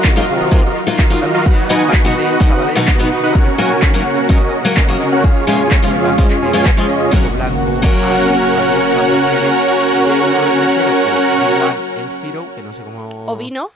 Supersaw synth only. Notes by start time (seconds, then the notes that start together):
Already playing: F4 F#4 A#4 D#5 F#5
0.16 F4 F#4 A#4 D#5 F5
0.52 F4 F#4 A#4 D#5 F5
0.99 F4 F#4 A#4 D#5 F5
1.34 F4 F#4 A#4 D#5 F5
1.46 D#4 F#4 B4 D#5 F#5
1.70 D#4 F#4 B4 D#5 G#5
2.05 D#4 F#4 B4 D#5 F#5
2.41 D#4 F#4 B4 D#5 F#5
2.88 D#4 F#4 B4 D#5 F#5
3.23 D#4 F#4 B4 D#5 F#5
3.35 C#4 F#4 A#4 C#5 F#5
3.59 C#4 F#4 A#4 C#5 G#5
3.94 C#4 F#4 A#4 C#5 F#5
4.30 C#4 F#4 A#4 C#5 D#5
4.77 C#4 F#4 A#4 C#5 D#5
5.12 C#4 F#4 A#4 C#5 F#5
5.24 C#4 F4 G#4 C#5 F5
5.48 C#4 F4 G#4 C#5 G#5
5.83 C#4 F4 G#4 C#5 F5
6.19 C#4 F4 G#4 C#5 D#5
6.42 C#4 F4 G#4 C#5 G#5
6.78 C#4 F4 G#4 C#5 D#5
7.13 C#4 F#4 A#4 C#5 F#5
7.84 C#4 F#4 A#4 C#5 F#5